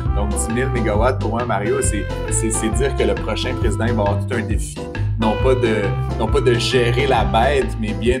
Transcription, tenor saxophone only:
0.08 G4
0.21 F4
0.37 G4
1.65 C5
2.09 B4
2.25 A4
2.54 G4
2.72 F4
3.17 E4
5.22 B4
5.64 A4
5.82 G4
6.10 F4
6.26 E4
6.71 G4

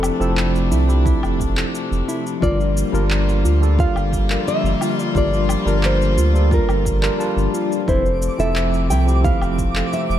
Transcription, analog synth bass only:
Already playing: F1
0.20 F1
0.71 C2
1.24 F1
1.92 F1
2.42 G1
2.93 G1
3.44 D2
3.96 G1
4.64 G1
5.15 G1
5.66 G1
6.17 D2
6.68 G1
7.37 G1
7.88 F1
8.39 F1
8.90 C2
9.41 F1
10.10 F1

